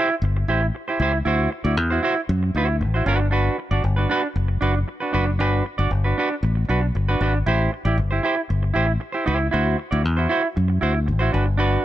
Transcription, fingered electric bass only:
0.22 0.43 G1 loud
0.48 0.69 A1 medium
1.00 1.21 C#2 medium
1.26 1.47 D2 medium
1.65 1.77 D2 loud
1.77 1.98 E2 medium
2.29 2.50 F#2 loud
2.55 2.82 D2 medium
2.81 3.02 A1 medium
3.06 3.48 G1 loud
3.71 3.82 G1 medium
3.84 4.05 G1 loud
4.36 4.57 F#1 medium
4.62 4.83 F#1 medium
5.14 5.40 F#1 medium
5.40 5.61 G1 loud
5.79 5.89 G1 medium
5.91 6.12 G1 medium
6.43 6.64 A1 medium
6.69 6.90 B1 medium
6.95 7.16 G1 medium
7.21 7.41 G#1 medium
7.46 7.67 A1 loud
7.85 7.99 A1 medium
7.98 8.19 G1 medium
8.50 8.71 G1 medium
8.76 8.96 A1 medium
9.27 9.48 C#2 medium
9.54 9.74 D2 loud
9.92 10.05 D2 loud
10.05 10.26 E2 medium
10.57 10.78 F#2 medium
10.82 11.10 D2 medium
11.08 11.29 A1 medium
11.34 11.76 G1 medium

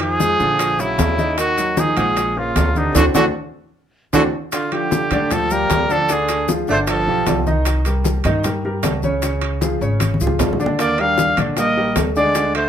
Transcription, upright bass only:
0.00 0.34 F2 medium
0.40 0.95 A#1 medium
0.99 1.91 D#2 medium
1.97 2.52 A#1 medium
2.56 2.93 D2 medium
2.95 3.10 D2 medium
3.15 3.30 D2 loud
4.13 4.28 D2 medium
5.11 5.66 D2 medium
5.70 6.62 D2 medium
6.68 7.04 G1 medium
7.07 7.25 B1 medium
7.27 8.19 C2 medium
8.25 8.80 G2 loud
8.83 9.75 C#2 medium
9.81 10.18 G#1 medium
10.21 10.39 C#2 medium
10.40 11.32 D#2 medium
11.38 11.92 A#1 medium
11.96 12.68 D2 medium

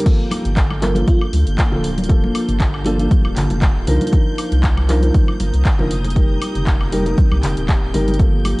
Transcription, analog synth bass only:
0.45 1.04 G1 loud
1.33 1.44 D2 medium
1.47 1.56 G1 medium
1.72 2.31 D1 loud
2.49 3.07 G1 loud
3.25 3.34 D1 medium
3.37 3.47 G1 medium
3.50 3.70 F1 medium
3.76 3.85 D1 loud
3.87 3.98 C2 medium
4.52 5.10 C2 loud
5.40 5.51 G1 medium
5.54 5.63 C2 medium
5.79 6.38 F1 medium
6.55 7.14 F1 loud
7.32 7.41 C2 medium
7.43 7.54 F1 medium
7.57 7.77 D#1 medium
7.82 7.92 D#1 medium
7.94 8.54 G1 medium

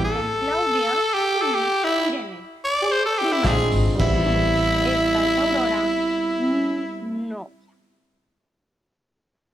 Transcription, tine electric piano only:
3.44 3.94 G#3 medium
3.44 3.94 C4 medium
3.44 3.95 D4 medium
3.44 3.95 F4 medium
3.95 7.17 G3 medium
3.95 7.19 B3 medium
4.00 7.21 C4 medium
4.00 7.23 E4 medium

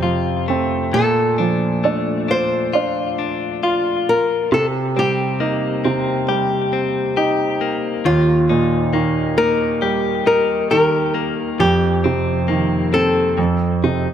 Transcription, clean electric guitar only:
0.00 0.93 F2 medium
0.00 1.03 C4 soft
0.00 2.73 F4 soft
0.48 1.83 A3 soft
0.93 4.52 A#2 medium
1.38 2.27 D4 soft
1.84 4.07 A3 soft
2.28 3.17 D4 soft
2.73 3.62 F4 medium
3.19 4.61 D4 soft
3.63 4.61 F4 medium
4.52 8.05 C3 medium
4.97 5.83 C4 soft
5.40 7.61 A#3 medium
5.84 6.72 C4 medium
6.29 7.17 G4 medium
6.73 8.14 C4 medium
7.17 9.82 G4 medium
7.61 8.93 A#3 medium
8.05 11.62 D#3 medium
8.49 9.37 D#4 medium
8.93 11.14 A#3 medium
9.38 10.26 D#4 medium
9.82 10.70 G4 medium
10.26 12.04 D#4 medium
10.71 11.69 G4 medium
11.14 11.68 A#3 medium
11.60 13.36 F2 medium
12.04 12.92 C4 medium
12.48 13.47 A#3 medium
12.93 13.47 C4 soft
13.38 14.14 F2 medium
13.84 14.14 D#4 soft

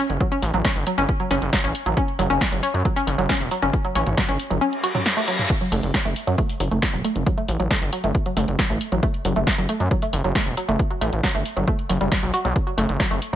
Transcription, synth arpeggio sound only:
0.21 0.25 F#3 medium
0.32 0.36 C#4 loud
0.54 0.58 F#3 medium
0.65 0.69 C#4 loud
0.87 0.91 F#3 medium
0.98 1.02 C#4 loud
1.20 1.25 F#3 medium
1.31 1.35 C#4 loud
1.53 1.58 F#3 medium
1.64 1.69 C#4 loud
1.86 1.91 F#3 medium
1.97 2.02 C#4 loud
2.19 2.24 F#3 medium
2.30 2.35 C#4 loud
2.52 2.57 F#3 medium
2.63 2.68 C#4 loud
2.85 2.90 F#3 medium
2.96 3.01 C#4 loud
3.18 3.23 F#3 medium
3.29 3.34 C#4 loud
3.51 3.56 F#3 medium
3.62 3.67 C#4 loud
3.85 3.89 F#3 medium
3.95 4.00 C#4 loud
4.17 4.22 F#3 medium
4.29 4.33 C#4 loud
4.50 4.55 F#3 medium
4.61 4.66 C#4 loud
4.83 4.88 F#4 medium
4.95 4.99 F#3 medium
5.17 5.20 A3 medium
5.28 5.35 F#3 medium
5.61 5.66 F#3 medium
5.72 5.79 A3 medium
5.94 5.99 F#3 medium
6.05 6.12 A3 medium
6.27 6.32 F#3 medium
6.38 6.45 A3 medium
6.60 6.65 F#3 medium
6.71 6.78 A3 medium
6.94 6.98 F#3 medium
7.04 7.11 A3 medium
7.26 7.31 F#3 medium
7.38 7.44 A3 medium
7.60 7.64 F#3 medium
7.71 7.78 A3 medium
7.93 7.97 F#3 medium
8.04 8.11 A3 medium
8.26 8.31 F#3 medium
8.37 8.44 A3 medium
8.59 8.64 F#3 medium
8.70 8.77 A3 medium
8.92 8.97 F#3 medium
9.03 9.10 A3 medium
9.25 9.30 F#3 medium
9.36 9.43 A3 medium
9.58 9.63 F#3 medium
9.69 9.76 A3 medium
9.91 9.96 F#3 medium
10.02 10.09 A3 medium
10.24 10.29 F#3 medium
10.35 10.42 A3 medium
10.57 10.62 F#3 medium
10.69 10.75 A3 medium
10.90 10.95 F#3 medium
11.01 11.08 A3 medium
11.23 11.28 F#3 medium
11.34 11.41 A3 medium
11.57 11.61 F#3 medium
11.68 11.75 A3 medium
11.89 11.94 F#3 medium
12.01 12.08 G3 medium
12.12 12.16 F#3 medium
12.23 12.30 F#3 medium
12.34 12.41 F#4 medium
12.45 12.49 F#3 medium
12.67 12.71 F#3 medium
12.78 12.85 A3 medium
13.00 13.04 F#3 medium
13.11 13.18 A3 medium

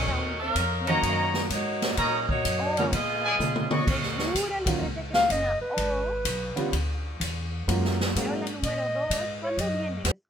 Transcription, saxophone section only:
0.00 0.37 C#4 medium
0.00 0.37 F#4 medium
0.00 0.37 A#4 medium
0.00 0.37 D#5 medium
0.40 0.84 D#4 medium
0.40 0.84 A#4 loud
0.40 0.84 C#5 medium
0.40 0.84 F5 loud
0.87 1.32 C#4 medium
0.87 1.32 F#4 medium
0.87 1.32 A#4 medium
0.87 1.31 D#5 medium
1.52 1.96 A#3 medium
1.52 1.96 D#4 medium
1.52 1.96 F#4 medium
1.52 1.96 C#5 medium
1.98 2.27 F#3 medium
1.98 2.27 C#4 medium
1.98 2.28 D#4 medium
1.98 2.28 A#4 medium
2.29 2.74 A#3 medium
2.29 2.74 D#4 medium
2.29 2.74 F#4 medium
2.29 2.74 C#5 loud
2.77 2.85 F#3 medium
2.77 2.85 C#4 medium
2.77 2.85 D#4 medium
2.77 2.85 A#4 medium
2.94 3.69 B3 medium
2.94 3.69 F4 medium
2.94 3.69 G#4 medium
2.94 3.69 D#5 loud

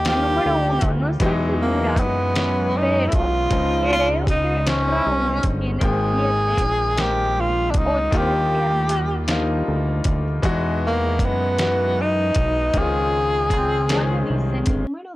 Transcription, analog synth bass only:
0.00 0.40 D#2 loud
0.46 0.79 D2 medium
0.83 1.17 D2 medium
1.22 1.99 E2 loud
1.97 3.09 F#2 medium
3.14 3.48 B1 loud
3.52 5.01 C#2 loud
5.07 5.40 C2 medium
5.45 5.79 G1 loud
5.82 6.55 G#1 loud
6.59 7.77 A#1 medium
7.76 8.09 C#2 medium
8.13 9.63 D#2 loud
9.68 10.02 D2 medium
10.06 10.40 D2 medium
10.44 11.22 E2 loud
11.20 12.32 F#2 medium
12.37 12.71 B1 loud
12.75 14.24 C#2 loud
14.30 14.64 C2 medium
14.68 14.87 G1 loud

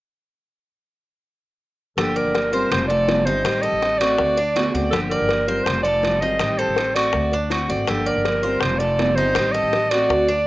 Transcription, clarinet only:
1.97 2.17 A4 medium
2.16 2.73 A#4 medium
2.71 2.87 C5 medium
2.88 3.27 D5 loud
3.25 3.63 C5 medium
3.62 4.00 D#5 loud
3.98 4.73 D5 loud
4.91 4.99 A4 medium
5.09 5.66 A#4 medium
5.64 5.82 C5 medium
5.83 6.22 D5 loud
6.21 6.60 D#5 medium
6.58 6.96 C5 medium
6.95 7.42 D5 medium
7.89 8.07 A4 medium
8.06 8.62 A#4 medium
8.60 8.80 C5 medium
8.78 9.17 D5 loud
9.15 9.54 C5 loud
9.52 9.91 D#5 loud
9.90 10.47 D5 loud

